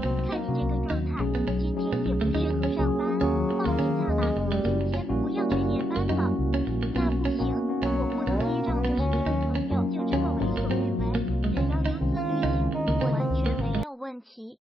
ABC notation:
X:1
M:4/4
L:1/16
Q:"Swing 16ths" 1/4=104
K:Ebdor
V:1 name="Tine electric piano"
[G,B,CEG]3 [G,B,CDEG]4- [G,B,CDEG] [^F,=A,^C^D^G]4 [F,A,CDG]4 | [G,B,DFA]3 [G,B,DFA]2 [G,B,DFA] [G,B,DFA]4 [F,G,B,DFA]4- [F,G,B,DFA] z | [=G,B,D_F_G]3 [=G,B,DF_G]2 [=G,B,DF_G] [=G,B,DF_G]4 [=G,B,DF_G]4- [=G,B,DF_G] z | [^A,=B,^C^D^F]3 [A,B,CDF]2 [A,B,CDF] [A,B,CDF]4 [A,B,CDF]4- [A,B,CDF] z |
[G,B,DEF]3 [G,B,DEF]2 [G,B,DEF] [G,B,DEF]2 [G,B,CEF]2 [G,B,CEG]4- [G,B,CEG] z | [E,A,CDF]3 [E,A,CDF]2 [E,A,CDF] [E,A,CD=EF]4 [D,_E,A,CF]4- [D,E,A,CF] z |]
V:2 name="Clean electric guitar"
C z E z3 E z2 =B, ^C z2 B, z =A, | E z D z3 D z2 B, D z2 B, z A, | B, z D z3 D z2 B, E z2 D z B, | =B, z ^C z3 C z2 B, C z2 B, z ^A, |
E z D z3 D z2 B, C z2 B, z A, | D z E z3 E z2 B, C z2 B, z A, |]
V:3 name="Bassoon"
C2 B,4 z8 z2 | z6 G,3 B,3 A,2 =G,2- | =G,2 z12 z2 | z6 ^F,3 ^A,3 =B,2 ^C2- |
^C2 z12 z2 | z4 F4 E3 C3 B,2 |]
V:4 name="Fingered electric bass" clef=bass
C,,2 z C, C,,2 E,,2 =B,,,2 B,,,2 z =B,, B,,, =D,, | z3 D,, z2 E,,2 z E,, E,2 E,,2 F,,,2 | G,,,3 B,,, z2 G,,,2 z G,,, G,,2 D,,2 B,,,2 | =B,,,3 ^A,,, z2 B,,,2 z B,,, =B,,2 B,,,2 =D,,2 |
E,,3 G,, z2 E,,2 A,,, A,,, A,,2 B,,,2 C,,2 | D,,3 C,, z2 D,,2 z D,, D,2 D,,2 =A,,,2 |]